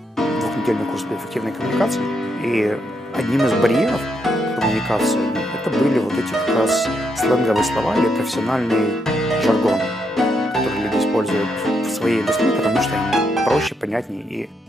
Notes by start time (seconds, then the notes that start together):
0.17 F#2 C#3 A#3 D#4
1.61 G2 D3
1.69 F#3 B3
3.14 F#2
3.39 D#5
3.51 E3 F#3 G#3 A#3
3.74 E5
3.88 C#2
4.24 E3 F#3 G#3 A#3 F#5
4.61 B1 A5
4.99 A3 B3 C#4 D#4
5.35 F#1
5.72 A3 B3 C#4 D#4
6.10 F#2
6.34 D#5
6.47 G#3 A#3 E4 F#4
6.69 E5
6.85 C#2
7.18 F#5
7.22 G#3 A#3 E4 F#4
7.56 C#2 A#5
7.95 B3 C#4 E4
8.33 F#2
8.70 G#3 A#3 E4 F#4
9.06 B1 D#3
9.30 D#5
9.43 A3 B3 C#4 D#4
9.68 E5
9.80 F#1
10.17 A3 B3 C#4 D#4 F#5
10.54 C2 A5
10.92 A3 C4 D#4
11.28 F#1 F#2
11.65 A3 C4 D#4
12.01 F#2
12.27 D#5
12.39 F#3 G#3 A#3 E4
12.63 E5
12.75 C#2 C#3 F#5
13.13 F#3 G#3 A#3 E4 G#5
13.37 G5
13.50 D#2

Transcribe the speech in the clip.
двухнедельный курс по эффективной коммуникации, и одним из барьеров коммуникации это были вот эти как раз сленговые слова или профессиональный жаргон, который люди используют в своей индустрии, потому что им проще, понятнее и